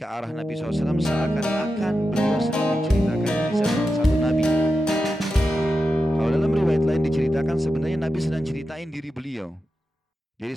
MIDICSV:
0, 0, Header, 1, 5, 480
1, 0, Start_track
1, 0, Key_signature, -3, "major"
1, 0, Tempo, 373134
1, 853, Time_signature, 3, 2, 24, 8
1, 4208, Tempo, 392927
1, 5648, Tempo, 452489
1, 6608, Tempo, 477327
1, 11416, End_track
2, 0, Start_track
2, 0, Title_t, "Steel-string acoustic guitar"
2, 0, Program_c, 0, 25
2, 1350, Note_on_c, 0, 55, 52
2, 1360, Note_on_c, 0, 58, 39
2, 1369, Note_on_c, 0, 63, 55
2, 1585, Note_off_c, 0, 55, 0
2, 1587, Note_off_c, 0, 58, 0
2, 1594, Note_off_c, 0, 63, 0
2, 1832, Note_on_c, 0, 55, 51
2, 1842, Note_on_c, 0, 58, 45
2, 1853, Note_on_c, 0, 63, 59
2, 2065, Note_off_c, 0, 55, 0
2, 2069, Note_off_c, 0, 58, 0
2, 2075, Note_off_c, 0, 63, 0
2, 2779, Note_on_c, 0, 56, 53
2, 2790, Note_on_c, 0, 60, 49
2, 2800, Note_on_c, 0, 63, 57
2, 3013, Note_off_c, 0, 56, 0
2, 3018, Note_off_c, 0, 60, 0
2, 3024, Note_off_c, 0, 63, 0
2, 3250, Note_on_c, 0, 56, 51
2, 3265, Note_on_c, 0, 60, 53
2, 3280, Note_on_c, 0, 63, 59
2, 3487, Note_off_c, 0, 56, 0
2, 3495, Note_off_c, 0, 60, 0
2, 3502, Note_off_c, 0, 63, 0
2, 4198, Note_on_c, 0, 53, 55
2, 4208, Note_on_c, 0, 58, 51
2, 4221, Note_on_c, 0, 63, 68
2, 4431, Note_off_c, 0, 53, 0
2, 4435, Note_off_c, 0, 58, 0
2, 4442, Note_off_c, 0, 63, 0
2, 4659, Note_on_c, 0, 53, 53
2, 4670, Note_on_c, 0, 58, 55
2, 4684, Note_on_c, 0, 62, 59
2, 4898, Note_off_c, 0, 53, 0
2, 4903, Note_off_c, 0, 58, 0
2, 4910, Note_off_c, 0, 62, 0
2, 5623, Note_on_c, 0, 55, 55
2, 5634, Note_on_c, 0, 58, 38
2, 5646, Note_on_c, 0, 63, 56
2, 5862, Note_off_c, 0, 55, 0
2, 5863, Note_off_c, 0, 58, 0
2, 5871, Note_off_c, 0, 63, 0
2, 6094, Note_on_c, 0, 55, 68
2, 6099, Note_on_c, 0, 58, 53
2, 6108, Note_on_c, 0, 63, 66
2, 6345, Note_off_c, 0, 55, 0
2, 6347, Note_off_c, 0, 58, 0
2, 6352, Note_off_c, 0, 63, 0
2, 6556, Note_on_c, 0, 55, 49
2, 6594, Note_on_c, 0, 58, 47
2, 6633, Note_on_c, 0, 63, 51
2, 9996, Note_off_c, 0, 55, 0
2, 10032, Note_off_c, 0, 58, 0
2, 10070, Note_off_c, 0, 63, 0
2, 11416, End_track
3, 0, Start_track
3, 0, Title_t, "Euphonium"
3, 0, Program_c, 1, 58
3, 340, Note_on_c, 1, 51, 64
3, 804, Note_off_c, 1, 51, 0
3, 857, Note_on_c, 1, 55, 63
3, 1124, Note_on_c, 1, 53, 62
3, 1143, Note_off_c, 1, 55, 0
3, 1343, Note_off_c, 1, 53, 0
3, 1363, Note_on_c, 1, 51, 60
3, 1604, Note_on_c, 1, 56, 73
3, 1623, Note_off_c, 1, 51, 0
3, 1828, Note_on_c, 1, 55, 72
3, 1847, Note_off_c, 1, 56, 0
3, 2074, Note_off_c, 1, 55, 0
3, 2082, Note_on_c, 1, 58, 67
3, 2270, Note_on_c, 1, 56, 69
3, 2290, Note_off_c, 1, 58, 0
3, 2750, Note_off_c, 1, 56, 0
3, 2758, Note_on_c, 1, 56, 71
3, 3010, Note_off_c, 1, 56, 0
3, 3025, Note_on_c, 1, 58, 82
3, 3232, Note_off_c, 1, 58, 0
3, 3256, Note_on_c, 1, 51, 78
3, 3732, Note_on_c, 1, 55, 89
3, 3751, Note_off_c, 1, 51, 0
3, 3991, Note_off_c, 1, 55, 0
3, 3998, Note_on_c, 1, 53, 74
3, 4251, Note_on_c, 1, 51, 67
3, 4270, Note_off_c, 1, 53, 0
3, 4482, Note_off_c, 1, 51, 0
3, 4490, Note_on_c, 1, 56, 89
3, 4684, Note_on_c, 1, 58, 80
3, 4702, Note_off_c, 1, 56, 0
3, 4814, Note_on_c, 1, 62, 91
3, 4833, Note_off_c, 1, 58, 0
3, 5163, Note_on_c, 1, 63, 84
3, 5181, Note_off_c, 1, 62, 0
3, 6387, Note_off_c, 1, 63, 0
3, 6616, Note_on_c, 1, 67, 70
3, 10053, Note_off_c, 1, 67, 0
3, 11416, End_track
4, 0, Start_track
4, 0, Title_t, "Tuba"
4, 0, Program_c, 2, 58
4, 835, Note_on_c, 2, 39, 80
4, 1784, Note_off_c, 2, 39, 0
4, 2311, Note_on_c, 2, 32, 74
4, 3235, Note_off_c, 2, 32, 0
4, 3731, Note_on_c, 2, 34, 93
4, 4351, Note_off_c, 2, 34, 0
4, 4669, Note_on_c, 2, 34, 82
4, 4980, Note_off_c, 2, 34, 0
4, 5146, Note_on_c, 2, 39, 76
4, 6119, Note_off_c, 2, 39, 0
4, 6608, Note_on_c, 2, 39, 90
4, 10045, Note_off_c, 2, 39, 0
4, 11416, End_track
5, 0, Start_track
5, 0, Title_t, "Drums"
5, 3732, Note_on_c, 9, 51, 40
5, 3735, Note_on_c, 9, 36, 66
5, 3861, Note_off_c, 9, 51, 0
5, 3863, Note_off_c, 9, 36, 0
5, 4212, Note_on_c, 9, 51, 35
5, 4335, Note_off_c, 9, 51, 0
5, 4681, Note_on_c, 9, 38, 50
5, 4681, Note_on_c, 9, 51, 36
5, 4803, Note_off_c, 9, 38, 0
5, 4803, Note_off_c, 9, 51, 0
5, 4939, Note_on_c, 9, 51, 32
5, 5061, Note_off_c, 9, 51, 0
5, 5151, Note_on_c, 9, 36, 77
5, 5157, Note_on_c, 9, 51, 39
5, 5273, Note_off_c, 9, 36, 0
5, 5280, Note_off_c, 9, 51, 0
5, 5651, Note_on_c, 9, 51, 41
5, 5757, Note_off_c, 9, 51, 0
5, 6105, Note_on_c, 9, 38, 35
5, 6211, Note_off_c, 9, 38, 0
5, 6275, Note_on_c, 9, 38, 36
5, 6381, Note_off_c, 9, 38, 0
5, 6443, Note_on_c, 9, 38, 51
5, 6549, Note_off_c, 9, 38, 0
5, 6609, Note_on_c, 9, 36, 70
5, 6611, Note_on_c, 9, 49, 60
5, 6710, Note_off_c, 9, 36, 0
5, 6712, Note_off_c, 9, 49, 0
5, 11416, End_track
0, 0, End_of_file